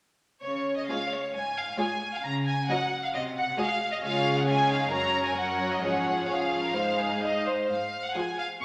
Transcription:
0.41 0.82 C#3 soft
0.41 0.74 C#5 soft
0.76 0.88 D#5 soft
0.87 0.97 G#3 soft
0.87 0.97 F4 soft
0.87 0.98 G#4 soft
0.87 0.98 C#5 soft
0.87 1.10 F5 soft
1.10 1.33 C#5 soft
1.33 1.70 G#2 soft
1.33 1.56 G#5 medium
1.57 1.79 F5 soft
1.77 1.85 G#3 soft
1.77 1.85 F4 soft
1.77 1.86 G#4 soft
1.77 1.85 C#5 soft
1.77 2.12 G#5 soft
2.13 2.24 F5 soft
2.23 2.61 C#3 soft
2.23 2.32 A#5 medium
2.46 2.68 G#5 soft
2.69 2.77 F#3 soft
2.69 2.77 F#4 soft
2.69 2.78 A#4 soft
2.69 2.77 D#5 soft
2.69 3.02 F#5 medium
3.04 3.08 F5 soft
3.13 3.50 C3 soft
3.13 3.23 D#5 medium
3.36 3.57 F#5 soft
3.57 3.65 G#3 soft
3.57 3.65 F#4 soft
3.57 3.66 G#4 soft
3.57 3.65 D#5 soft
3.57 3.90 F5 medium
3.91 3.96 D#5 soft
4.01 4.87 C#3 soft
4.01 4.44 G#3 soft
4.01 4.44 F4 soft
4.01 4.44 G#4 soft
4.01 4.44 C#5 soft
4.01 4.36 F5 medium
4.37 4.48 F#5 soft
4.46 4.90 G#3 soft
4.46 4.55 F4 soft
4.46 4.90 G#4 soft
4.46 4.89 C#5 soft
4.46 4.69 G#5 medium
4.68 4.90 D#4 soft
4.68 4.92 F5 medium
4.90 5.82 F#2 soft
4.90 5.35 F#3 soft
4.90 5.35 C#4 soft
4.90 5.34 A#4 soft
4.90 5.34 C#5 soft
4.90 5.24 A#5 medium
5.24 5.36 G#5 medium
5.35 5.81 F#3 soft
5.35 5.80 C#4 soft
5.35 5.80 A#4 soft
5.35 5.80 C#5 soft
5.35 5.69 F#5 soft
5.72 5.83 D#5 soft
5.81 6.73 G#2 soft
5.81 6.27 F3 soft
5.81 6.27 C#4 soft
5.81 6.27 G#4 soft
5.81 6.28 C#5 soft
5.81 6.29 F#5 soft
6.28 6.74 F3 soft
6.28 6.74 C#4 soft
6.28 6.61 G#4 soft
6.28 7.46 F5 soft
6.63 6.75 A#4 soft
6.74 7.47 G#2 soft
6.74 7.49 G#3 soft
6.74 7.49 D#4 soft
6.74 6.99 C5 soft
6.99 7.23 G#4 soft
7.24 7.47 D#5 soft
7.46 7.70 C5 soft
7.69 8.06 G#2 soft
7.69 8.03 F5 soft
8.05 8.16 F#5 soft
8.15 8.50 F3 soft
8.15 8.50 F4 soft
8.15 8.50 G#4 soft
8.15 8.50 C5 soft
8.15 8.39 G#5 soft
8.39 8.47 F5 soft
8.61 8.65 A#2 soft
8.61 8.65 C#6 medium

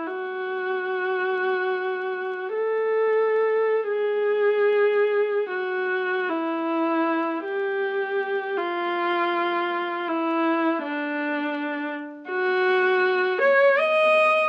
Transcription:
0.07 2.55 F#4 soft
2.55 3.84 A4 soft
3.88 5.49 G#4 medium
5.50 6.28 F#4 medium
6.28 7.43 E4 medium
7.44 8.55 G4 medium
8.57 10.07 F4 medium
10.08 10.82 E4 medium
10.83 11.90 D4 medium
12.30 13.37 F#4 medium
13.41 13.79 C#5 medium
13.78 14.48 D#5 medium

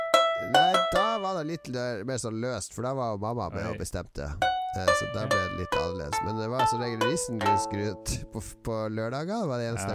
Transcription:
0.00 0.13 E5 loud
0.14 0.52 E5 loud
0.54 0.74 F#5 medium
0.74 0.94 E5 medium
0.95 3.49 D5 medium
4.42 4.83 F#5 medium
4.88 5.27 D5 medium
5.31 5.70 D5 medium
5.72 6.12 B4 medium
6.13 6.53 A4 medium
6.59 6.85 A4 medium
6.85 6.98 F#4 medium
7.01 7.40 B4 medium
7.41 9.66 A2 soft
7.46 9.66 A4 medium

